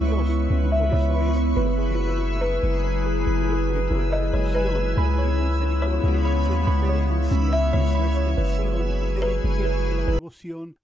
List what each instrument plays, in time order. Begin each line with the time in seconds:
Already playing: 808-style bass C#2, synth keys C#3 B5, ambient pad C#3 G#3 B3 E4, synth texture B4 E5 C#6
0.08 synth keys C#5
0.29 synth keys E4
0.50 808-style bass C#2, synth keys C#4
0.72 kalimba E5
0.92 808-style bass C#2, synth keys C#3, kalimba C#5
1.14 synth keys B5
1.36 synth keys C#5
1.56 808-style bass F#1, ambient pad F#3 G#4 B4, synth keys B4, synth texture G#5 E6
1.78 synth keys G#4
1.99 synth keys F#4
2.21 synth keys E4
2.41 kalimba B4
2.63 808-style bass F#1, synth keys G#3
2.84 synth keys B4
3.06 synth keys G#4
3.27 808-style bass F#1, synth keys B4
3.48 synth keys G#4
3.70 synth keys F#4
3.90 808-style bass F#1, synth keys E4
4.12 kalimba D#5
4.33 808-style bass F#1, synth keys G#3, kalimba C#5
4.54 synth keys B4, kalimba B4
4.75 kalimba G#4, synth keys G#4
4.97 808-style bass C#2, ambient pad C#3 G#3 B3, synth texture C#5 B5, synth keys B5
5.18 synth keys C#5
5.40 synth keys E4
5.61 synth keys C#4
5.82 kalimba C#5
6.04 808-style bass C#2, synth keys C#3
6.25 synth keys B5
6.46 808-style bass D#2, synth keys C#5
6.67 808-style bass C#2, synth keys B5
6.89 synth keys C#5
7.10 synth keys E4
7.31 808-style bass C#2, synth keys C#4
7.53 kalimba E5
7.73 808-style bass C#2, synth keys C#3, kalimba C#5
7.95 synth keys B5
8.17 synth keys C#5
8.37 808-style bass F#1, ambient pad F#3 E4 G#4 B4, synth keys B4, synth texture B4 G#5
8.59 synth keys G#4
8.80 synth keys F#4
9.02 synth keys E4
9.22 kalimba B4
9.44 808-style bass F#1, synth keys G#3
9.65 synth keys B4
9.87 synth keys G#4
10.08 808-style bass F#1, synth keys B4, noise sweep